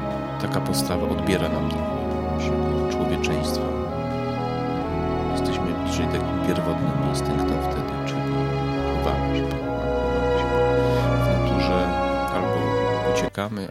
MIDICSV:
0, 0, Header, 1, 12, 480
1, 0, Start_track
1, 0, Key_signature, 4, "minor"
1, 0, Tempo, 998336
1, 435, Time_signature, 3, 2, 24, 8
1, 1873, Tempo, 933126
1, 2833, Tempo, 1025641
1, 3793, Tempo, 909091
1, 5233, Tempo, 934579
1, 6642, End_track
2, 0, Start_track
2, 0, Title_t, "Flute"
2, 0, Program_c, 0, 73
2, 0, Note_on_c, 0, 80, 49
2, 1853, Note_off_c, 0, 80, 0
2, 1878, Note_on_c, 0, 80, 49
2, 4602, Note_off_c, 0, 80, 0
2, 4757, Note_on_c, 0, 80, 59
2, 5698, Note_off_c, 0, 80, 0
2, 5718, Note_on_c, 0, 80, 60
2, 6199, Note_on_c, 0, 78, 61
2, 6207, Note_off_c, 0, 80, 0
2, 6642, Note_off_c, 0, 78, 0
2, 6642, End_track
3, 0, Start_track
3, 0, Title_t, "Violin section"
3, 0, Program_c, 1, 48
3, 0, Note_on_c, 1, 75, 49
3, 309, Note_on_c, 1, 73, 49
3, 313, Note_off_c, 1, 75, 0
3, 432, Note_on_c, 1, 72, 55
3, 433, Note_off_c, 1, 73, 0
3, 553, Note_off_c, 1, 72, 0
3, 555, Note_on_c, 1, 76, 49
3, 920, Note_off_c, 1, 76, 0
3, 924, Note_on_c, 1, 78, 56
3, 1868, Note_on_c, 1, 80, 65
3, 1874, Note_off_c, 1, 78, 0
3, 2353, Note_off_c, 1, 80, 0
3, 2355, Note_on_c, 1, 78, 61
3, 2832, Note_off_c, 1, 78, 0
3, 2836, Note_on_c, 1, 76, 50
3, 2945, Note_off_c, 1, 76, 0
3, 2949, Note_on_c, 1, 78, 57
3, 3068, Note_off_c, 1, 78, 0
3, 3069, Note_on_c, 1, 76, 56
3, 3193, Note_off_c, 1, 76, 0
3, 3198, Note_on_c, 1, 75, 56
3, 3325, Note_off_c, 1, 75, 0
3, 3329, Note_on_c, 1, 73, 57
3, 3452, Note_off_c, 1, 73, 0
3, 3453, Note_on_c, 1, 78, 57
3, 3795, Note_off_c, 1, 78, 0
3, 3795, Note_on_c, 1, 80, 66
3, 4752, Note_off_c, 1, 80, 0
3, 4754, Note_on_c, 1, 83, 76
3, 5473, Note_on_c, 1, 86, 70
3, 5475, Note_off_c, 1, 83, 0
3, 5714, Note_on_c, 1, 85, 57
3, 5716, Note_off_c, 1, 86, 0
3, 6193, Note_on_c, 1, 83, 80
3, 6196, Note_off_c, 1, 85, 0
3, 6642, Note_off_c, 1, 83, 0
3, 6642, End_track
4, 0, Start_track
4, 0, Title_t, "Oboe"
4, 0, Program_c, 2, 68
4, 0, Note_on_c, 2, 76, 49
4, 415, Note_off_c, 2, 76, 0
4, 439, Note_on_c, 2, 75, 47
4, 1873, Note_on_c, 2, 76, 48
4, 1881, Note_off_c, 2, 75, 0
4, 4655, Note_off_c, 2, 76, 0
4, 4745, Note_on_c, 2, 77, 60
4, 5692, Note_off_c, 2, 77, 0
4, 5722, Note_on_c, 2, 77, 60
4, 6196, Note_on_c, 2, 73, 64
4, 6204, Note_off_c, 2, 77, 0
4, 6642, Note_off_c, 2, 73, 0
4, 6642, End_track
5, 0, Start_track
5, 0, Title_t, "French horn section"
5, 0, Program_c, 3, 60
5, 0, Note_on_c, 3, 63, 51
5, 304, Note_on_c, 3, 61, 49
5, 312, Note_off_c, 3, 63, 0
5, 430, Note_off_c, 3, 61, 0
5, 432, Note_on_c, 3, 60, 54
5, 551, Note_on_c, 3, 64, 51
5, 553, Note_off_c, 3, 60, 0
5, 915, Note_on_c, 3, 66, 66
5, 918, Note_off_c, 3, 64, 0
5, 1866, Note_on_c, 3, 68, 63
5, 1869, Note_off_c, 3, 66, 0
5, 2257, Note_off_c, 3, 68, 0
5, 2344, Note_on_c, 3, 66, 66
5, 2817, Note_off_c, 3, 66, 0
5, 2828, Note_on_c, 3, 64, 56
5, 2938, Note_on_c, 3, 66, 57
5, 2941, Note_off_c, 3, 64, 0
5, 3061, Note_on_c, 3, 64, 55
5, 3062, Note_off_c, 3, 66, 0
5, 3189, Note_off_c, 3, 64, 0
5, 3189, Note_on_c, 3, 63, 53
5, 3312, Note_on_c, 3, 61, 62
5, 3320, Note_off_c, 3, 63, 0
5, 3436, Note_on_c, 3, 66, 59
5, 3444, Note_off_c, 3, 61, 0
5, 3781, Note_on_c, 3, 68, 68
5, 3786, Note_off_c, 3, 66, 0
5, 4745, Note_off_c, 3, 68, 0
5, 4750, Note_on_c, 3, 71, 82
5, 5473, Note_off_c, 3, 71, 0
5, 5475, Note_on_c, 3, 74, 73
5, 5638, Note_off_c, 3, 74, 0
5, 5710, Note_on_c, 3, 73, 61
5, 6184, Note_off_c, 3, 73, 0
5, 6196, Note_on_c, 3, 71, 81
5, 6642, Note_off_c, 3, 71, 0
5, 6642, End_track
6, 0, Start_track
6, 0, Title_t, "Violin section"
6, 0, Program_c, 4, 48
6, 0, Note_on_c, 4, 63, 59
6, 309, Note_on_c, 4, 61, 55
6, 314, Note_off_c, 4, 63, 0
6, 433, Note_off_c, 4, 61, 0
6, 436, Note_on_c, 4, 60, 59
6, 554, Note_on_c, 4, 64, 60
6, 555, Note_off_c, 4, 60, 0
6, 917, Note_on_c, 4, 66, 58
6, 920, Note_off_c, 4, 64, 0
6, 1870, Note_off_c, 4, 66, 0
6, 1870, Note_on_c, 4, 68, 71
6, 2344, Note_off_c, 4, 68, 0
6, 2351, Note_on_c, 4, 66, 66
6, 2822, Note_on_c, 4, 64, 66
6, 2830, Note_off_c, 4, 66, 0
6, 2941, Note_off_c, 4, 64, 0
6, 2943, Note_on_c, 4, 66, 60
6, 3064, Note_on_c, 4, 64, 66
6, 3065, Note_off_c, 4, 66, 0
6, 3191, Note_off_c, 4, 64, 0
6, 3192, Note_on_c, 4, 63, 64
6, 3321, Note_on_c, 4, 61, 67
6, 3322, Note_off_c, 4, 63, 0
6, 3446, Note_off_c, 4, 61, 0
6, 3448, Note_on_c, 4, 66, 65
6, 3792, Note_off_c, 4, 66, 0
6, 3800, Note_on_c, 4, 68, 72
6, 4755, Note_off_c, 4, 68, 0
6, 4760, Note_on_c, 4, 71, 84
6, 5475, Note_on_c, 4, 74, 85
6, 5477, Note_off_c, 4, 71, 0
6, 5717, Note_off_c, 4, 74, 0
6, 5723, Note_on_c, 4, 73, 75
6, 6200, Note_off_c, 4, 73, 0
6, 6201, Note_on_c, 4, 71, 91
6, 6642, Note_off_c, 4, 71, 0
6, 6642, End_track
7, 0, Start_track
7, 0, Title_t, "Clarinet"
7, 0, Program_c, 5, 71
7, 0, Note_on_c, 5, 61, 47
7, 417, Note_off_c, 5, 61, 0
7, 437, Note_on_c, 5, 60, 50
7, 1879, Note_on_c, 5, 61, 56
7, 1887, Note_off_c, 5, 60, 0
7, 4667, Note_off_c, 5, 61, 0
7, 4756, Note_on_c, 5, 61, 68
7, 5698, Note_off_c, 5, 61, 0
7, 5716, Note_on_c, 5, 61, 55
7, 6187, Note_off_c, 5, 61, 0
7, 6194, Note_on_c, 5, 61, 64
7, 6642, Note_off_c, 5, 61, 0
7, 6642, End_track
8, 0, Start_track
8, 0, Title_t, "Bassoon"
8, 0, Program_c, 6, 70
8, 0, Note_on_c, 6, 56, 51
8, 434, Note_off_c, 6, 56, 0
8, 437, Note_on_c, 6, 56, 51
8, 915, Note_on_c, 6, 54, 50
8, 922, Note_off_c, 6, 56, 0
8, 1396, Note_on_c, 6, 56, 45
8, 1403, Note_off_c, 6, 54, 0
8, 1640, Note_on_c, 6, 60, 47
8, 1647, Note_off_c, 6, 56, 0
8, 1873, Note_off_c, 6, 60, 0
8, 1876, Note_on_c, 6, 61, 52
8, 2119, Note_on_c, 6, 59, 53
8, 2127, Note_off_c, 6, 61, 0
8, 2353, Note_off_c, 6, 59, 0
8, 2356, Note_on_c, 6, 57, 53
8, 2592, Note_on_c, 6, 56, 57
8, 2599, Note_off_c, 6, 57, 0
8, 4147, Note_off_c, 6, 56, 0
8, 4281, Note_on_c, 6, 54, 54
8, 4520, Note_on_c, 6, 52, 55
8, 4528, Note_off_c, 6, 54, 0
8, 4749, Note_on_c, 6, 56, 55
8, 4757, Note_off_c, 6, 52, 0
8, 4984, Note_off_c, 6, 56, 0
8, 4987, Note_on_c, 6, 56, 64
8, 6176, Note_off_c, 6, 56, 0
8, 6196, Note_on_c, 6, 54, 62
8, 6428, Note_on_c, 6, 56, 66
8, 6435, Note_off_c, 6, 54, 0
8, 6642, Note_off_c, 6, 56, 0
8, 6642, End_track
9, 0, Start_track
9, 0, Title_t, "Viola section"
9, 0, Program_c, 7, 48
9, 0, Note_on_c, 7, 52, 42
9, 0, Note_on_c, 7, 61, 42
9, 181, Note_off_c, 7, 61, 0
9, 182, Note_off_c, 7, 52, 0
9, 190, Note_on_c, 7, 61, 37
9, 193, Note_on_c, 7, 52, 39
9, 429, Note_off_c, 7, 61, 0
9, 430, Note_off_c, 7, 52, 0
9, 432, Note_on_c, 7, 60, 40
9, 434, Note_on_c, 7, 56, 41
9, 672, Note_off_c, 7, 60, 0
9, 673, Note_off_c, 7, 56, 0
9, 681, Note_on_c, 7, 56, 42
9, 681, Note_on_c, 7, 60, 47
9, 1152, Note_off_c, 7, 56, 0
9, 1152, Note_off_c, 7, 60, 0
9, 1159, Note_on_c, 7, 60, 44
9, 1161, Note_on_c, 7, 56, 45
9, 1628, Note_off_c, 7, 60, 0
9, 1629, Note_off_c, 7, 56, 0
9, 1639, Note_on_c, 7, 56, 43
9, 1641, Note_on_c, 7, 60, 41
9, 1868, Note_off_c, 7, 56, 0
9, 1869, Note_off_c, 7, 60, 0
9, 2111, Note_on_c, 7, 61, 46
9, 2113, Note_on_c, 7, 52, 44
9, 2581, Note_off_c, 7, 61, 0
9, 2582, Note_off_c, 7, 52, 0
9, 2588, Note_on_c, 7, 61, 44
9, 2590, Note_on_c, 7, 52, 46
9, 3055, Note_off_c, 7, 52, 0
9, 3055, Note_off_c, 7, 61, 0
9, 3060, Note_on_c, 7, 52, 44
9, 3062, Note_on_c, 7, 61, 42
9, 3314, Note_off_c, 7, 52, 0
9, 3315, Note_off_c, 7, 61, 0
9, 3320, Note_on_c, 7, 52, 44
9, 3321, Note_on_c, 7, 61, 47
9, 3558, Note_off_c, 7, 61, 0
9, 3559, Note_off_c, 7, 52, 0
9, 3564, Note_on_c, 7, 61, 50
9, 3565, Note_on_c, 7, 52, 51
9, 4030, Note_off_c, 7, 61, 0
9, 4031, Note_off_c, 7, 52, 0
9, 4038, Note_on_c, 7, 52, 53
9, 4040, Note_on_c, 7, 61, 50
9, 4508, Note_off_c, 7, 52, 0
9, 4509, Note_off_c, 7, 61, 0
9, 4517, Note_on_c, 7, 52, 48
9, 4519, Note_on_c, 7, 61, 44
9, 4743, Note_off_c, 7, 61, 0
9, 4745, Note_off_c, 7, 52, 0
9, 4750, Note_on_c, 7, 53, 59
9, 4750, Note_on_c, 7, 61, 59
9, 6176, Note_off_c, 7, 53, 0
9, 6195, Note_on_c, 7, 54, 62
9, 6642, Note_off_c, 7, 54, 0
9, 6642, Note_off_c, 7, 61, 0
9, 6642, End_track
10, 0, Start_track
10, 0, Title_t, "Timpani"
10, 0, Program_c, 8, 47
10, 3326, Note_on_c, 8, 49, 56
10, 4023, Note_off_c, 8, 49, 0
10, 6642, End_track
11, 0, Start_track
11, 0, Title_t, "Cello section"
11, 0, Program_c, 10, 48
11, 0, Note_on_c, 10, 37, 52
11, 380, Note_off_c, 10, 37, 0
11, 436, Note_on_c, 10, 39, 54
11, 865, Note_off_c, 10, 39, 0
11, 919, Note_on_c, 10, 39, 56
11, 1342, Note_off_c, 10, 39, 0
11, 1396, Note_on_c, 10, 39, 53
11, 1816, Note_off_c, 10, 39, 0
11, 1869, Note_on_c, 10, 40, 55
11, 2297, Note_off_c, 10, 40, 0
11, 2354, Note_on_c, 10, 40, 55
11, 2774, Note_off_c, 10, 40, 0
11, 2834, Note_on_c, 10, 40, 56
11, 3262, Note_off_c, 10, 40, 0
11, 3322, Note_on_c, 10, 49, 56
11, 3740, Note_off_c, 10, 49, 0
11, 3793, Note_on_c, 10, 49, 61
11, 4228, Note_off_c, 10, 49, 0
11, 4287, Note_on_c, 10, 49, 61
11, 4697, Note_off_c, 10, 49, 0
11, 4753, Note_on_c, 10, 47, 60
11, 6177, Note_off_c, 10, 47, 0
11, 6202, Note_on_c, 10, 45, 66
11, 6642, Note_off_c, 10, 45, 0
11, 6642, End_track
12, 0, Start_track
12, 0, Title_t, "Double bass section"
12, 0, Program_c, 11, 48
12, 0, Note_on_c, 11, 37, 51
12, 377, Note_off_c, 11, 37, 0
12, 432, Note_on_c, 11, 39, 55
12, 863, Note_off_c, 11, 39, 0
12, 919, Note_on_c, 11, 39, 50
12, 1342, Note_off_c, 11, 39, 0
12, 1398, Note_on_c, 11, 39, 54
12, 1817, Note_off_c, 11, 39, 0
12, 1869, Note_on_c, 11, 28, 57
12, 2297, Note_off_c, 11, 28, 0
12, 2349, Note_on_c, 11, 28, 53
12, 2772, Note_off_c, 11, 28, 0
12, 2832, Note_on_c, 11, 28, 55
12, 3261, Note_off_c, 11, 28, 0
12, 3324, Note_on_c, 11, 37, 57
12, 3741, Note_off_c, 11, 37, 0
12, 3794, Note_on_c, 11, 37, 54
12, 4229, Note_off_c, 11, 37, 0
12, 4287, Note_on_c, 11, 37, 55
12, 4698, Note_off_c, 11, 37, 0
12, 4753, Note_on_c, 11, 35, 56
12, 6177, Note_off_c, 11, 35, 0
12, 6197, Note_on_c, 11, 33, 63
12, 6642, Note_off_c, 11, 33, 0
12, 6642, End_track
0, 0, End_of_file